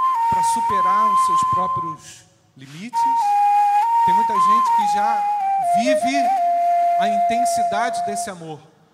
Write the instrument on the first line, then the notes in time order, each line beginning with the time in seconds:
ney
0.00 C6
0.15 A#5
0.70 C6
2.94 A#5
3.22 G#5
3.83 A#5
4.35 C6
4.67 A#5
4.82 G#5
5.41 G5
5.63 F5
5.85 D#5
6.01 F5
6.12 F5
6.25 G5
6.37 F5